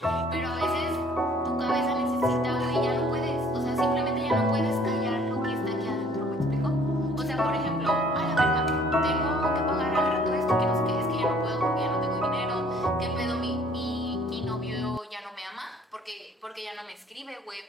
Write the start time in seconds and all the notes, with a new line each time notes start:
0.03 E2 E5 A5 C#6 E6
0.33 E4
0.61 F#4 D#5 G#5 B5 D#6
0.90 E4
1.17 C#4 C#5 F#5 A5 C#6
1.45 B3
1.69 C#4 C#5 F#5 A5 C#6
1.97 B3
2.22 B2 B4 E5 G#5 B5
2.49 E4
2.74 F#4 G#4 C#5 E5 G#5
3.01 E4
3.27 C#4
3.53 B3
3.78 C#4 C#5 F#5 A5 C#6
4.06 B3
4.30 A2 B4 E5 G5 B5
4.59 E4
4.85 F#4
5.09 E4
5.36 C4 G5 C6
5.41 E6 A6
5.61 G3
5.88 C4
6.13 G3
6.39 C#2
6.63 D#4
6.89 E4
7.13 D#4
7.38 C#4 E5 A5 C#6 E6
7.65 E3
7.87 C#4 D#5 G#5 B5 D#6
8.16 E3
8.37 D#2 F#5 B5 D#6 F#6
8.66 D#4
8.92 E4 E5 A#5 C#6 E6
9.19 D#4
9.43 C#4 D#5 G#5 B5 D#6
9.70 F#3
9.95 C#4 D#5 G#5 B5 D#6
10.23 F#3
10.49 A#2 C#5 F#5 A#5 C#6
10.78 D#4
11.05 E4
11.22 B4 E5 G#5 B5
11.34 D#4
11.61 C#4 C#5 F#5 A#5 C#6
11.93 F#3
12.21 C#4 D#5 G#5 B5 D#6
12.53 F#3
12.83 E2 C#5 F#5 A#5 C#6
13.18 B3
13.48 C#4
13.79 B3
14.13 G3
14.42 B2
14.74 B3